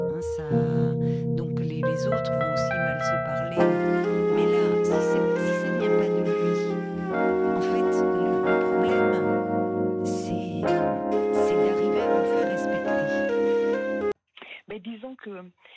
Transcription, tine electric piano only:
0.00 1.34 A#4 medium
0.51 3.55 C3 medium
0.51 3.55 E3 medium
0.51 3.55 A#3 medium
1.83 2.12 C5 medium
2.12 2.40 E5 medium
2.41 2.71 E5 medium
2.71 2.98 G5 loud
3.01 3.55 E5 medium
3.57 4.14 F3 medium
3.57 4.14 G#3 medium
3.57 4.15 C4 medium
3.57 4.15 D#4 medium
3.57 4.15 G4 loud
4.30 4.81 F3 medium
4.30 4.81 G#3 medium
4.30 4.82 C4 medium
4.30 4.82 D#4 medium
4.30 4.83 G#4 medium
4.89 5.66 F3 medium
4.89 5.66 G#3 medium
4.89 5.67 C4 medium
4.89 5.67 D#4 medium
4.89 5.68 G4 medium
5.78 6.91 F3 medium
5.78 6.92 G#3 medium
5.78 6.92 C4 medium
5.78 6.93 D#4 medium
5.78 6.93 G5 medium
7.10 7.67 F#3 loud
7.10 7.67 A#3 medium
7.10 7.68 C#4 medium
7.10 7.68 D#4 medium
7.10 7.69 F5 loud
7.83 8.34 F#3 medium
7.83 8.35 A#3 medium
7.83 8.35 C#4 medium
7.83 8.36 D#4 medium
7.83 8.36 F5 medium
8.43 8.87 F#3 loud
8.43 8.88 A#3 medium
8.43 8.88 C#4 medium
8.43 8.89 D#4 medium
8.43 8.89 F5 loud
8.87 10.34 G#2 loud
8.87 10.34 F#3 medium
8.87 10.35 A#3 medium
8.87 10.35 C4 medium
8.87 10.35 D#4 medium
8.87 10.36 F5 loud
10.63 11.20 G#3 loud
10.63 11.20 C4 medium
10.63 11.21 C#4 medium
10.63 11.21 D#4 loud
10.67 11.22 F4 loud
11.35 11.87 G#3 medium
11.35 11.87 C4 medium
11.35 11.88 C#4 medium
11.35 11.88 D#4 medium
11.35 11.89 F4 medium
11.95 12.72 G#3 medium
11.95 12.72 C4 medium
11.95 12.73 C#4 medium
11.95 12.73 D#4 medium
11.95 12.74 F4 medium
12.84 13.97 G#3 medium
12.84 13.98 C#4 medium
12.84 13.98 D#4 medium
12.84 13.99 G#4 medium

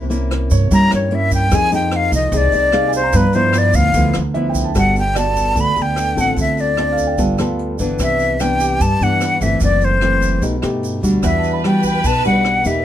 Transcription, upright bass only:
0.00 0.47 C2 loud
0.51 0.70 G2 medium
0.71 0.90 G2 loud
0.92 1.48 G2 medium
1.52 2.08 F2 loud
2.12 2.31 C2 medium
2.32 2.51 C2 loud
2.53 3.10 C2 medium
3.13 3.70 G2 loud
3.74 3.93 D2 medium
3.94 4.13 D2 loud
4.16 4.72 D2 medium
4.75 5.52 G1 medium
5.56 5.75 D2 medium
5.76 6.14 D2 medium
6.17 6.36 A1 medium
6.37 7.14 D2 medium
7.18 7.37 G1 medium
7.39 7.76 D2 medium
7.79 7.98 G1 medium
8.00 8.77 C2 medium
8.80 8.99 G2 medium
9.00 9.38 G2 medium
9.41 9.60 G1 medium
9.61 10.38 F#1 medium
10.42 10.61 B1 medium
10.63 11.01 G2 medium
11.03 11.22 D2 medium
11.23 12.01 E2 medium
12.04 12.23 B1 medium
12.25 12.63 B1 medium
12.65 12.84 E2 medium

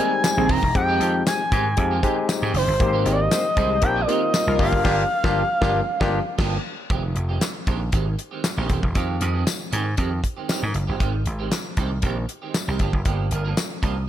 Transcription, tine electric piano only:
0.00 0.46 G3 medium
0.00 0.46 G#3 medium
0.00 0.46 C4 medium
0.00 0.46 D#4 medium
0.75 1.40 G#3 medium
0.75 1.40 C4 medium
0.75 1.40 D#4 medium
0.75 1.40 G4 medium
1.77 1.94 G#3 medium
1.77 1.94 C4 medium
1.77 1.94 D#4 medium
1.77 1.94 G4 medium
2.03 2.51 G#3 medium
2.03 2.51 C4 medium
2.03 2.52 D#4 medium
2.03 2.52 G4 loud
2.80 3.45 A#3 medium
2.80 3.45 C4 medium
2.80 3.45 D#4 medium
2.80 3.45 G4 medium
3.82 3.99 A#3 medium
3.82 3.99 C4 medium
3.82 3.99 D#4 medium
3.82 3.99 G4 medium
4.08 4.56 A#3 medium
4.08 4.56 C4 medium
4.08 4.57 D#4 medium
4.08 4.57 F4 medium
4.59 4.83 A#3 medium
4.59 4.83 D4 medium
4.59 4.83 F4 medium
4.59 4.84 G4 medium
4.84 5.02 A#3 loud
4.84 5.03 D4 loud
4.84 5.03 F4 loud
4.84 5.03 G4 loud
5.24 5.41 A#3 loud
5.24 5.41 D4 medium
5.24 5.41 F4 loud
5.24 5.42 G4 loud
5.61 5.79 A#3 loud
5.61 5.80 D4 loud
5.61 5.80 F4 loud
5.61 5.80 G4 medium
6.01 6.18 A#3 loud
6.01 6.18 D4 loud
6.01 6.18 F4 loud
6.01 6.19 G4 loud

